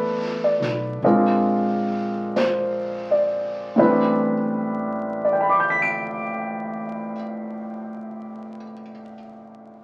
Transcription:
Already playing: upright bass E2, upright piano A3 B3 D4 E4 A4 B4
0.44 upright piano D5
0.60 upright bass B1, snare
1.03 upright bass A#1, upright piano G#3 C4 D4 F4 A#4, brush sweep
2.36 upright piano C5, brush sweep, snare, hi-hat pedal
3.11 upright piano D5
3.76 upright bass A1, upright piano A2 E3 G3 C4 D4 B4
5.25 upright piano D5
5.33 upright piano G5
5.41 upright piano B5
5.49 upright piano D6
5.60 upright piano G6
5.70 upright piano B6
5.82 upright piano D7

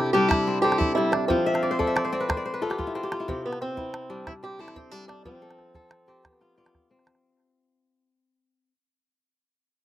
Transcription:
Already playing: kora C3 C4 D4 E4 G4, steel-string acoustic guitar G4
0.06 calabash click
0.13 kora G3 D4, steel-string acoustic guitar G4
0.28 steel-string acoustic guitar E4, calabash thump, calabash click
0.47 kora C4
0.62 kora C4 A4, steel-string acoustic guitar G4
0.72 calabash click
0.78 steel-string acoustic guitar E4, calabash thump
0.95 kora G3, steel-string acoustic guitar E4, calabash click
1.12 steel-string acoustic guitar D4, calabash click
1.28 kora F3, steel-string acoustic guitar C4, calabash thump, calabash click
1.46 kora E5
1.54 kora F5, calabash click
1.63 kora D5, calabash click
1.71 kora C5
1.79 kora A4 D5, calabash thump
1.87 kora E5
1.96 kora D5, calabash click
2.05 kora C5, calabash click
2.12 kora C4 D5
2.20 kora B4
2.29 kora C5, calabash thump, calabash click
2.37 kora D5
2.45 kora C5
2.54 kora B4
2.62 kora F4 A4
2.70 kora G4, calabash click
2.78 kora F4, calabash thump
2.87 kora E4
2.95 kora C4 F4, calabash click
3.03 kora G4
3.12 kora F4, calabash click
3.20 kora E4
3.28 kora C3, steel-string acoustic guitar C4, calabash thump, calabash click
3.46 steel-string acoustic guitar B3
3.53 calabash click
3.61 steel-string acoustic guitar C4, calabash click
3.77 kora E4, calabash thump
3.94 calabash click
4.02 calabash click
4.10 kora G3 D4
4.27 steel-string acoustic guitar E4, calabash thump, calabash click
4.43 kora C4, steel-string acoustic guitar G4
4.59 kora C4 A4, steel-string acoustic guitar E4
4.68 calabash click
4.76 steel-string acoustic guitar C4, calabash thump
4.91 kora G3, steel-string acoustic guitar D4, calabash click
5.08 steel-string acoustic guitar D4, calabash click
5.25 kora F3, steel-string acoustic guitar C4, calabash thump, calabash click
5.42 kora A4
5.51 calabash click
5.59 calabash click
5.75 kora A4, calabash thump, calabash click
5.91 calabash click
6.08 kora C4 G4, calabash click
6.25 steel-string acoustic guitar B3, calabash thump, calabash click
6.33 calabash click
6.41 kora F4, calabash click
6.58 kora F4 D5
6.66 calabash click
6.75 calabash thump, calabash click
6.91 kora C4
6.99 calabash click
7.07 calabash click
7.15 calabash click

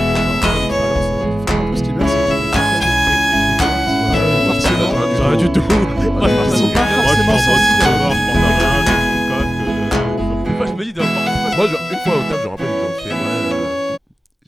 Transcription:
Already playing: upright bass E1, steel-string acoustic guitar E2 B2 E3 G#3 B3 G#4, reed electric piano B3 G#4 E5, violin E5
0.14 steel-string acoustic guitar E3 G#3 B3 G#4, clap
0.41 upright bass E1, steel-string acoustic guitar E3 G#3 B3 G#4, violin D#5, kick, clap
0.70 upright bass F#1, violin C#5
0.96 upright bass E1, kick
1.21 upright bass G#1, steel-string acoustic guitar E3 G#3 B3 G#4
1.47 upright bass E1, steel-string acoustic guitar E3 G#3 B3 G#4, kick, clap
1.72 upright bass B1, steel-string acoustic guitar E3 G#3 B3 G#4
1.99 upright bass C#2, steel-string acoustic guitar C#3 E3 G#3 C#4 E4, reed electric piano C#4 G#4, kick
2.03 violin C#5, reed electric piano E5
2.26 upright bass C#2, steel-string acoustic guitar G#3 C#4 E4
2.31 violin E5
2.53 upright bass G#1, steel-string acoustic guitar E3 G#3 C#4 E4, violin G#5, kick, clap
2.81 upright bass B1, violin G#5
3.07 upright bass C#2, kick
3.32 upright bass G#1, steel-string acoustic guitar G#3 C#4 E4
3.59 upright bass C#2, steel-string acoustic guitar E3 G#3 C#4 E4, violin F#5, kick, clap
3.86 upright bass G#1, steel-string acoustic guitar G#3 C#4 E4
4.11 upright bass A1, steel-string acoustic guitar A2 E3 B3 C#4 E4, reed electric piano B3 A4 C#5, violin E5, kick
4.38 steel-string acoustic guitar B3 C#4 E4
4.64 upright bass A1, steel-string acoustic guitar E3 B3 C#4 E4, violin D#5, kick, clap
4.92 upright bass B1, violin C#5
5.18 upright bass A1, kick
5.43 upright bass C#2, steel-string acoustic guitar B3 C#4 E4
5.69 upright bass A1, steel-string acoustic guitar E3 B3 C#4 E4, kick, clap
5.96 upright bass F#1, steel-string acoustic guitar B3 C#4 E4
6.22 upright bass G#1, steel-string acoustic guitar G#2 D#3 G#3 B3 D#4 G#4, reed electric piano B3 G#4, violin B4, kick
6.27 reed electric piano D#5
6.50 upright bass G#1, steel-string acoustic guitar G#3 B3 D#4, violin D#5
6.75 upright bass D#2, steel-string acoustic guitar G#3 B3 D#4 G#4, violin G#5, kick, clap
7.04 upright bass G#1
7.30 upright bass B1, violin G#5, kick
7.55 upright bass F#1, steel-string acoustic guitar G#3 B3 D#4 G#4
7.81 upright bass G#1, steel-string acoustic guitar G#3 B3 D#4 G#4, violin F#5, kick, clap
8.07 upright bass F#1, steel-string acoustic guitar G#3 B3 D#4 G#4, violin G#5
8.33 upright bass E1, steel-string acoustic guitar E2 E3 G#3 B3 E4 G#4, reed electric piano B3 G#4 E5, kick
8.59 steel-string acoustic guitar G#3 B3 E4 G#4, clap
8.86 upright bass E1, steel-string acoustic guitar G#3 B3 E4 G#4, kick, clap
9.14 upright bass F#1
9.40 upright bass E1, kick
9.65 upright bass G#1, steel-string acoustic guitar G#3 B3 E4 G#4
9.91 upright bass E1, steel-string acoustic guitar G#3 B3 E4 G#4, reed electric piano B3 G#4 E5, kick, clap
10.17 upright bass F#1, steel-string acoustic guitar G#3 B3 E4 G#4
10.45 steel-string acoustic guitar E2 B2 E3 G#3 B3 G#4
10.71 steel-string acoustic guitar E2 B2 E3
10.98 steel-string acoustic guitar E2 B2 E3 G#3 B3 G#4, violin E5
11.27 violin F#5
11.49 steel-string acoustic guitar E2 B2 E3, violin E5
11.77 steel-string acoustic guitar E2 B2 E3
11.93 violin F#5
12.04 steel-string acoustic guitar E2 B2 E3 G#3 B3 G#4, violin E5
12.30 steel-string acoustic guitar A2 E3, violin C#5
12.58 steel-string acoustic guitar A2 E3 B3 C#4 E4, violin C#5
12.84 steel-string acoustic guitar A2 E3
12.98 violin D#5
13.09 steel-string acoustic guitar A2 E3 B3 C#4 E4, violin E5
13.51 violin C#5
13.62 steel-string acoustic guitar A2 E3
13.89 steel-string acoustic guitar A2 E3

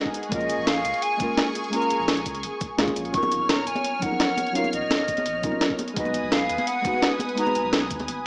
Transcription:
Already playing: synth stab G#3 B3 D#4 F#4 A#4, analog synth pad G#4 F#5
0.05 kick
0.14 analog synth pad G#5 C#6, closed hi-hat, cabasa
0.23 closed hi-hat
0.29 sub bass A#1, synth stab G#3 A#3 C#4, flute D#5, kick, closed hi-hat
0.33 synth stab F4 A#4
0.41 cabasa
0.49 sub bass F1, closed hi-hat, cabasa
0.58 sub bass A#1
0.67 flute F5, snare, closed hi-hat
0.85 sub bass C#2, closed hi-hat, cabasa
0.94 closed hi-hat
1.02 flute G#5, closed hi-hat
1.17 synth stab G#3 A#3 C#4, kick, closed hi-hat, cabasa
1.22 synth stab F4 A#4
1.37 snare, closed hi-hat
1.55 closed hi-hat, cabasa
1.64 closed hi-hat
1.70 synth stab G#3 A#3 C#4, flute A#5, closed hi-hat
1.75 synth stab F4 A#4
1.82 cabasa
1.90 sub bass F1, closed hi-hat, cabasa
2.00 sub bass A#1
2.08 snare, closed hi-hat
2.17 closed hi-hat, cabasa
2.26 sub bass C#2, kick, closed hi-hat, cabasa
2.35 closed hi-hat
2.43 sub bass F1, closed hi-hat
2.61 kick, closed hi-hat, cabasa
2.77 sub bass D#2, synth stab G#3 A#3 C#4 F4 G#4, snare, closed hi-hat
2.87 kick, cabasa
2.96 sub bass A#1, closed hi-hat, cabasa
3.05 closed hi-hat
3.11 sub bass D#1, synth stab F#3 C#4 D#4, analog synth pad C#5 F6, flute C#6, kick, closed hi-hat
3.16 synth stab F4 A#4
3.23 high conga, cabasa
3.32 sub bass A#1, closed hi-hat, cabasa
3.41 sub bass D#1
3.49 flute A#5, snare, closed hi-hat, high conga
3.67 sub bass F#1, flute G#5, closed hi-hat, cabasa
3.75 closed hi-hat, high conga
3.84 closed hi-hat
3.99 synth stab F#3 C#4 D#4, flute F#5, kick, closed hi-hat, cabasa
4.04 synth stab F3 A#4
4.11 high conga
4.20 snare, closed hi-hat
4.37 closed hi-hat, high conga, cabasa
4.46 closed hi-hat
4.52 synth stab F#3 C#4 D#4, flute F5, closed hi-hat
4.57 synth stab F4 A#4
4.64 high conga, cabasa
4.73 sub bass A#1, flute D#5, closed hi-hat, cabasa
4.82 sub bass D#1
4.90 snare, closed hi-hat, high conga
5.08 sub bass F#1, kick, closed hi-hat, cabasa
5.17 closed hi-hat, high conga
5.26 sub bass A#1, closed hi-hat
5.42 sub bass C#2, synth stab F#3 C#4 D#4 F4 A#4, kick, closed hi-hat, cabasa
5.52 sub bass D#1, high conga
5.61 snare, closed hi-hat
5.70 kick
5.79 analog synth pad B4 G#5 D#6, closed hi-hat, high conga, cabasa
5.88 closed hi-hat
5.93 sub bass B1, synth stab G#3 B3 D#4, flute D#5, kick, closed hi-hat
5.98 synth stab F#4 B4
6.05 high conga, cabasa
6.14 sub bass F#1, closed hi-hat, cabasa
6.23 sub bass B1
6.31 flute F5, snare, closed hi-hat, high conga
6.49 sub bass D#2, closed hi-hat, cabasa
6.58 closed hi-hat, high conga
6.67 flute F#5, closed hi-hat
6.82 synth stab G#3 B3 D#4, kick, closed hi-hat, cabasa
6.86 synth stab F#4 B4
6.94 high conga
7.02 snare, closed hi-hat
7.19 closed hi-hat, high conga, cabasa
7.29 closed hi-hat
7.34 synth stab G#3 B3 D#4, flute A#5, closed hi-hat
7.39 synth stab F#4 B4
7.46 high conga, cabasa
7.55 sub bass F#1, closed hi-hat, cabasa
7.64 sub bass B1
7.73 snare, closed hi-hat, high conga
7.91 sub bass D#2, kick, closed hi-hat, cabasa
8.00 closed hi-hat, high conga
8.08 sub bass F#1, closed hi-hat

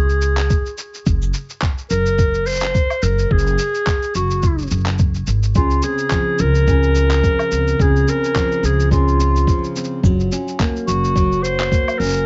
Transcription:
Already playing: upright bass C#2, clarinet G#4
0.09 cabasa
0.22 cabasa
0.37 clap, cabasa
0.50 kick, cabasa
0.66 cabasa
0.78 cabasa
0.94 cabasa
1.06 upright bass F#1, kick, cabasa
1.22 cabasa
1.34 cabasa
1.50 cabasa
1.62 kick, clap
1.78 cabasa
1.90 upright bass F#1, clarinet A#4, cabasa
2.06 cabasa
2.18 kick, cabasa
2.34 cabasa
2.46 clarinet C5, cabasa
2.49 cabasa
2.52 cabasa
2.54 cabasa
2.56 cabasa
2.60 clap, cabasa
2.75 kick, cabasa
2.90 cabasa, low woodblock
3.02 upright bass F#1, clarinet A#4, cabasa
3.18 cabasa
3.31 upright bass F#1, clarinet G#4, kick
3.38 cabasa
3.47 cabasa
3.59 cabasa
3.74 cabasa
3.87 kick, clap, cabasa
4.02 cabasa
4.15 upright bass F#1, clarinet F#4, cabasa
4.30 cabasa
4.43 kick, cabasa
4.58 cabasa
4.61 cabasa
4.67 cabasa
4.71 upright bass F#1, cabasa
4.80 cabasa
4.86 clap, cabasa
4.98 kick, cabasa
5.14 cabasa
5.27 upright bass G#1, cabasa
5.43 cabasa
5.55 upright bass C#2, nylon-string guitar C#3, clarinet F4, kick, cabasa
5.70 cabasa
5.82 nylon-string guitar C4, clarinet G#4, cabasa
5.98 cabasa
6.10 nylon-string guitar F3, kick, clap, cabasa
6.39 upright bass C#2, clarinet A#4, cabasa
6.55 cabasa
6.68 nylon-string guitar C#3, kick, cabasa
6.83 cabasa
6.95 nylon-string guitar F4, cabasa
7.11 clap, cabasa
7.24 nylon-string guitar F3, kick, cabasa
7.39 cabasa, low woodblock
7.52 upright bass C#2, nylon-string guitar C4, cabasa
7.68 cabasa
7.79 upright bass C#2, nylon-string guitar C#3, clarinet G#4, kick, cabasa
7.96 cabasa
8.07 nylon-string guitar C4, clarinet A#4, cabasa
8.24 cabasa
8.35 nylon-string guitar F3, kick, clap, cabasa
8.52 cabasa
8.63 upright bass C#2, clarinet G#4, cabasa
8.80 cabasa
8.91 nylon-string guitar C#3, clarinet F4, kick, cabasa
9.08 cabasa
9.20 nylon-string guitar F4, cabasa
9.36 cabasa
9.47 nylon-string guitar F3, kick, cabasa
9.64 cabasa
9.76 nylon-string guitar C4, cabasa
9.84 cabasa
10.03 upright bass F#1, nylon-string guitar F#3, kick, cabasa
10.20 cabasa
10.32 nylon-string guitar C#4, cabasa
10.48 cabasa
10.60 nylon-string guitar A#3, kick, clap, cabasa
10.76 cabasa
10.87 upright bass F#1, clarinet F#4, cabasa
11.04 cabasa
11.15 nylon-string guitar F#3, kick, cabasa
11.32 cabasa
11.43 clarinet C5, cabasa
11.60 clap
11.72 nylon-string guitar A#3, kick, cabasa
11.88 cabasa, low woodblock
11.98 upright bass F#1, nylon-string guitar C#4, clarinet A#4, cabasa
12.03 cabasa
12.05 cabasa
12.08 cabasa
12.10 cabasa
12.13 cabasa

